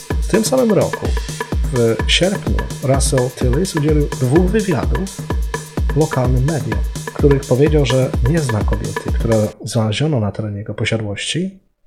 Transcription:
0.10 kick, cross-stick, ride, low conga, shaker
0.22 open hi-hat, shaker
0.34 cross-stick, open hi-hat, ride, shaker
0.46 low conga, shaker
0.58 ride, shaker
0.70 cross-stick, shaker
0.81 open hi-hat, ride, low conga, shaker
0.93 cross-stick, shaker
1.05 kick, crash, ride, shaker
1.17 cross-stick, shaker
1.29 open hi-hat, ride, low conga
1.41 cross-stick, shaker
1.52 kick, ride, shaker
1.64 low conga, shaker
1.76 cross-stick, open hi-hat, ride
1.88 shaker
1.99 kick, cross-stick, ride, low conga, shaker
2.11 shaker
2.23 open hi-hat, ride
2.35 cross-stick, low conga, shaker
2.47 kick, ride, shaker
2.59 cross-stick, shaker
2.70 open hi-hat, ride, low conga
2.82 shaker
2.94 kick, cross-stick, ride, shaker
3.06 low conga, shaker
3.18 cross-stick, open hi-hat, ride
3.30 shaker
3.41 kick, ride, low conga, shaker
3.53 cross-stick, shaker
3.65 open hi-hat, ride
3.77 cross-stick, low conga, shaker
3.88 kick, ride, shaker
4.00 shaker
4.12 cross-stick, open hi-hat, ride, low conga
4.24 shaker
4.36 kick, cross-stick, ride, shaker
4.48 low conga, shaker
4.59 open hi-hat, ride
4.71 cross-stick, shaker
4.83 kick, ride, low conga, shaker
4.95 cross-stick, shaker
5.07 open hi-hat, ride
5.19 low conga, shaker
5.30 kick, cross-stick, ride, shaker
5.42 shaker
5.54 cross-stick, open hi-hat, ride, low conga
5.66 shaker
5.77 kick, ride, shaker
5.89 cross-stick, low conga, shaker
6.01 open hi-hat, ride
6.13 cross-stick, shaker
6.25 kick, ride, low conga, shaker
6.37 shaker
6.48 cross-stick, open hi-hat, ride
6.60 low conga, shaker
6.72 kick, cross-stick, ride, shaker
6.84 shaker
6.95 open hi-hat, ride, low conga
7.07 cross-stick, shaker
7.19 kick, ride, shaker
7.31 cross-stick, low conga, shaker
7.43 open hi-hat, ride
7.55 shaker
7.66 kick, cross-stick, ride, low conga, shaker
7.78 shaker
7.90 cross-stick, open hi-hat, ride
8.02 low conga, shaker
8.14 kick, ride, shaker
8.26 cross-stick, shaker
8.37 open hi-hat, ride, low conga
8.49 cross-stick, shaker
8.61 kick, ride, shaker
8.73 cross-stick, shaker
8.84 open hi-hat, ride, low conga
8.96 cross-stick, shaker
9.08 kick, ride, shaker
9.20 low conga, shaker
9.32 cross-stick, open hi-hat, ride
9.44 shaker

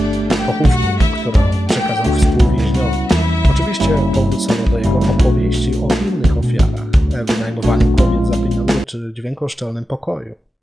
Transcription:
Already playing: G1 A3 B3 D4 G4 D5
0.13 closed hi-hat
0.30 G4 G5, snare, closed hi-hat, high conga
0.48 closed hi-hat
0.64 B1 F#4 F#5, kick, closed hi-hat, low conga
0.82 G2, closed hi-hat
1.00 E4 E5, kick, closed hi-hat, low conga
1.18 closed hi-hat
1.34 F#2 D4 D5, kick, closed hi-hat
1.52 closed hi-hat
1.69 G4 G5, snare, closed hi-hat, high conga
1.88 closed hi-hat
2.04 D2 A3 B3 D4 F#4, closed hi-hat
2.22 kick, snare, closed hi-hat, high conga
2.39 C#2 G3 B3 C#4 E4, kick, closed hi-hat, muted conga
2.58 snare, closed hi-hat
2.74 F#4 F#5, closed hi-hat, muted conga
2.93 closed hi-hat
3.10 E2 E4 E5, snare, closed hi-hat, high conga
3.45 C#2, kick, closed hi-hat
3.62 closed hi-hat
3.79 F#1 G3 A#3 C#4 E4, closed hi-hat
3.97 closed hi-hat
4.14 G1, closed hi-hat, muted conga
4.32 closed hi-hat
4.49 snare, closed hi-hat, high conga
4.67 kick
4.84 F#1 G3 A#3 C#4 E4, closed hi-hat
5.01 snare, closed hi-hat, high conga
5.18 B1 A3 B3 D4 F#4, kick, closed hi-hat, muted conga
5.54 closed hi-hat, muted conga
5.73 closed hi-hat
5.90 snare, closed hi-hat, high conga
6.08 closed hi-hat
6.24 D2, kick, closed hi-hat, low conga
6.42 B2, closed hi-hat
6.59 A2, kick, closed hi-hat, low conga
6.77 closed hi-hat
6.93 D2, kick, closed hi-hat, muted conga
7.11 closed hi-hat
7.27 snare, closed hi-hat, high conga
7.63 B1 A3 B3 D4 F#4, closed hi-hat
7.80 kick, closed hi-hat, high conga
7.97 A#1 G#3 C4 C#4 F4, kick, closed hi-hat, muted conga
8.33 closed hi-hat, muted conga
8.51 closed hi-hat
8.68 snare, closed hi-hat, high conga

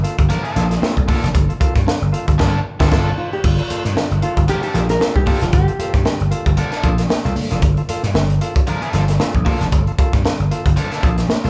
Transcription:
0.03 A#3 F4 A4, closed hi-hat
0.18 G1 F4 A4, kick, closed hi-hat
0.29 G2 D3 F3 A#3 D4 A#4, closed hi-hat, muted conga, low conga
0.44 F3 A#3 D4 A4, closed hi-hat
0.56 A#1 A#3 F4 A4, snare, closed hi-hat, muted conga, low conga
0.70 F4 A4, snare, closed hi-hat
0.81 F4 A4, muted slap bass stroke, snare, high conga
0.96 C2 G2 D3, kick, closed hi-hat
1.07 F3 A#3 D4 F4 A4, kick, open hi-hat, high conga
1.23 F1, snare, closed hi-hat
1.34 G1 G2 D3, kick, closed hi-hat, muted conga
1.49 F4 A4, closed hi-hat
1.60 A#3 F4 A4, muted slap bass stroke, kick, closed hi-hat
1.76 G2, kick, snare, closed hi-hat
1.87 G2 D3, snare, high conga
2.02 G1, closed hi-hat
2.12 A#3 F4 A4, closed hi-hat
2.28 G1 F4 A4, kick, closed hi-hat
2.38 G1 G2 D3 F3 A#3 D4 A4, kick, snare, crash
2.80 G1 F3 A#3 D4 F4 A4, kick, snare
2.91 G1 F3 A#3 D4 F4 A4, kick, snare, crash
3.18 F4
3.33 G4
3.44 G1 G2 D3 F4, kick, crash, muted conga
3.59 F4 A4, closed hi-hat
3.70 A#3 F4 A4, muted slap bass stroke, closed hi-hat
3.85 G2, snare, closed hi-hat
3.96 G2 D3, snare, high conga
4.11 G1, closed hi-hat
4.22 A#3 F4 A4, closed hi-hat
4.37 G1 F4 A4, kick, closed hi-hat
4.48 G2 D3 F3 A#3 D4 G4 A#4, closed hi-hat, low conga
4.62 F3 A#3 D4 G4 A4, closed hi-hat
4.74 A#1 A#3 F4 A4, snare, closed hi-hat, muted conga, low conga
4.89 F4 A4 A#4, snare, closed hi-hat
5.00 F4 A4, muted slap bass stroke, snare, high conga
5.15 C2 G2 D3 G4, kick
5.26 F3 A#3 D4 F4 A4, kick, open hi-hat, high conga
5.42 F1 F4, snare, closed hi-hat
5.53 G1 G2 D3 G4, kick, closed hi-hat, muted conga
5.68 F4 A4, closed hi-hat
5.79 A#3 F4 A4, muted slap bass stroke, closed hi-hat
5.94 G2, kick, snare, closed hi-hat
6.05 G2 D3, snare, high conga
6.20 G1, closed hi-hat
6.31 A#3 F4 A4, closed hi-hat
6.46 G1 F4 A4, kick, closed hi-hat
6.57 G2 D3 F3 A#3 D4 A4, closed hi-hat, muted conga
6.72 F3 A#3 D4 A4, snare, closed hi-hat
6.83 A#1 A#3 F4 A4, kick, closed hi-hat, muted conga
6.98 F4 A4, snare, closed hi-hat
7.09 muted slap bass stroke, snare, high conga
7.24 C2 A#3 F4 A4, snare, closed hi-hat
7.36 G2 D3, open hi-hat, high conga
7.50 F1 A#3 F4 A4, snare, closed hi-hat
7.62 G1 G2 D3, kick, closed hi-hat, muted conga
7.77 F4 A4, closed hi-hat
7.89 A#3 F4 A4, muted slap bass stroke, closed hi-hat
8.03 G2, snare, closed hi-hat
8.14 G1 G2 D3, snare, high conga
8.30 closed hi-hat
8.41 A#3 F4 A4, closed hi-hat
8.56 F4 A4, kick, closed hi-hat
8.67 G2 D3 F3 A#3 D4 A#4, closed hi-hat, low conga
8.82 F3 A#3 D4 A4, closed hi-hat
8.93 G1 A#3 F4 A4, snare, closed hi-hat, muted conga, low conga
9.08 F4 A4, snare, closed hi-hat
9.20 F4 A4, muted slap bass stroke, snare, high conga
9.35 A#1 G2 D3, kick
9.45 F3 A#3 D4 F4 A4, kick, open hi-hat, high conga
9.61 F1, snare, closed hi-hat
9.72 G1 G2 D3, kick, closed hi-hat, muted conga
9.87 F4 A4, closed hi-hat
9.99 A#3 F4 A4, muted slap bass stroke, kick, closed hi-hat
10.13 G2, kick, snare, closed hi-hat
10.25 G2 D3, snare, high conga
10.39 G1, closed hi-hat
10.51 A#3 F4 A4, closed hi-hat
10.66 G1 F4 A4, kick, closed hi-hat
10.76 G2 D3 F3 A#3 D4 A4, closed hi-hat, muted conga
10.91 F3 A#3 D4 A4, snare, closed hi-hat
11.03 A#1 A#3 F4 A4, kick, closed hi-hat, muted conga
11.18 F4 A4, snare, closed hi-hat
11.29 muted slap bass stroke, snare, high conga
11.44 C2 A#3 F4 A4, snare, closed hi-hat

